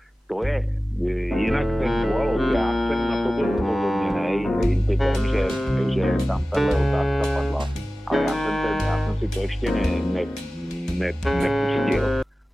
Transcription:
0.42 upright bass G#1
1.31 grand piano A3 C4 D#4 F#4
1.47 upright bass F1, baritone saxophone A2
1.84 baritone saxophone A#2
2.04 baritone saxophone A2
2.35 baritone saxophone C3, grand piano G#3 C4 C#4 F4
2.52 upright bass A#1, baritone saxophone A#2
3.40 baritone saxophone G#2, grand piano G3 A#3 C#4 F4
3.58 upright bass D#2, baritone saxophone G2
4.10 upright bass G1
4.45 grand piano G#2 F#3 A#3 C4 F4
4.62 upright bass G#1, ride
5.00 baritone saxophone C#3
5.15 baritone saxophone C3, hi-hat pedal, ride
5.49 upright bass G1, snare, ride
5.67 upright bass C2
6.02 grand piano F#3 A#3 C4 D#4
6.19 hi-hat pedal, ride
6.36 upright bass D#2
6.54 upright bass C2, baritone saxophone D3, ride
6.71 upright bass C#2, baritone saxophone C#3, ride
7.24 hi-hat pedal, ride
7.59 snare
7.76 upright bass G#1, ride
8.11 baritone saxophone C#3, grand piano F3 G#3 B3 D#4
8.28 baritone saxophone D#3, hi-hat pedal, ride
8.79 upright bass G#1, ride
9.32 hi-hat pedal, ride
9.66 grand piano F#3 A#3 C4 D#4, ride
9.84 upright bass D#2, ride
10.36 hi-hat pedal, ride
10.71 muted upright bass stroke, ride
10.88 upright bass D#2, ride
11.22 baritone saxophone C#3, kick, ride
11.40 upright bass A1, hi-hat pedal
11.75 grand piano F#3 A#3 C4 D#4
11.92 upright bass G#1, ride
11.97 baritone saxophone C3

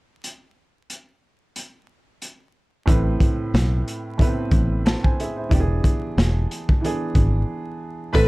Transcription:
0.24 closed hi-hat
0.90 closed hi-hat
1.56 closed hi-hat
2.22 closed hi-hat
2.86 fingered electric bass A1, grand piano A2 A3 C4, kick, closed hi-hat
2.90 grand piano B4
3.20 kick, closed hi-hat
3.54 fingered electric bass B1, snare, closed hi-hat
3.88 closed hi-hat
4.18 grand piano A2 A3 B3, kick, closed hi-hat
4.22 grand piano B4
4.27 grand piano C4
4.51 fingered electric bass A1, kick, closed hi-hat
4.85 grand piano C5 A5, snare, closed hi-hat
5.04 grand piano C5 G#5, kick
5.20 grand piano G#4 E5, closed hi-hat
5.36 grand piano E4 C5
5.49 fingered electric bass E1, grand piano E3 B3 D4, kick, closed hi-hat
5.54 grand piano G4
5.60 grand piano G#4
5.84 kick, closed hi-hat
6.17 fingered electric bass E1, snare, closed hi-hat
6.51 closed hi-hat
6.69 kick
6.81 grand piano E3 B3 D4, closed hi-hat
6.85 grand piano G#4
7.15 fingered electric bass G#1, kick, closed hi-hat
8.13 fingered electric bass A1, grand piano A2 A3 C4, analog synth pad A3 C4 E4, horn section C4 E4 B4, vibraphone A4, kick, closed hi-hat
8.17 grand piano B4

